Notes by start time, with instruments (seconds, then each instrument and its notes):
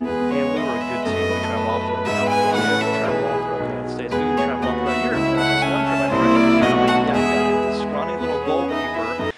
0.05 grand piano E2, cello G#3, viola G#4, violin B4
0.20 grand piano B3
0.31 grand piano G#4, violin C#5
0.45 grand piano B4
0.56 viola B4, violin D#5, grand piano E5
0.69 grand piano G#5
0.81 violin E5, grand piano E5
0.95 grand piano B4
1.05 grand piano F#2, cello A3, viola A4, violin D#5
1.20 grand piano B3
1.30 viola B4, grand piano B4
1.43 grand piano A4
1.57 grand piano A5
1.69 grand piano B5
1.81 grand piano A5
1.95 grand piano B4
2.05 grand piano G#2, cello G#3, violin E5
2.19 grand piano B3
2.30 grand piano B4, violin G#5
2.43 grand piano G#4
2.55 grand piano A2, cello E3, violin F#5
2.70 grand piano C#4
2.81 grand piano A4, violin E5
2.95 grand piano C#5
3.06 grand piano B1, viola G#4, violin B4
3.21 grand piano B3
3.35 grand piano G#4
3.47 grand piano B4
3.58 grand piano B1, cello D#3
3.72 grand piano B3
3.85 grand piano F#4
3.99 grand piano B4
4.10 grand piano E2, cello G#3, viola G#4, violin B4
4.25 grand piano B3
4.37 cello A3, grand piano G#4, violin C#5
4.50 grand piano B4
4.62 grand piano D#2, cello B3, viola F#4, violin D#5
4.75 grand piano B3
4.87 grand piano B4, violin E5
5.00 grand piano F#4
5.12 grand piano C#2, cello A3, viola E4, violin E5
5.25 grand piano C#4
5.37 grand piano A4, violin F#5
5.50 grand piano C#5
5.62 viola C#4, grand piano E5, violin G#5
5.75 grand piano A5
5.87 grand piano E5, violin A5
5.99 grand piano C#5
6.12 grand piano C2, cello A#3, viola E4, violin C5
6.23 grand piano A#3
6.35 grand piano A#4, violin D5
6.48 grand piano E4
6.61 grand piano B1, cello A3, viola F#4, violin D#5
6.74 grand piano B3
6.87 grand piano A4, violin F#5
7.01 grand piano B4
7.14 grand piano E2, cello G#3, viola G#4, violin E5
7.28 grand piano B3
7.40 grand piano G#4
7.54 grand piano B4
7.67 cello G#3, grand piano E5
7.80 grand piano G#5
7.94 cello B3, grand piano E5
8.07 grand piano B4
8.18 grand piano E2, cello B3, viola G#4, violin B4
8.33 grand piano B3
8.45 cello C#4, grand piano G#4, violin C#5
8.59 grand piano B4
8.70 cello D#4, viola B4, violin D#5, grand piano E5
8.84 grand piano G#5
8.95 cello E4, grand piano E5, violin E5
9.08 grand piano B4
9.19 grand piano F#2, cello D#4, viola A4, violin D#5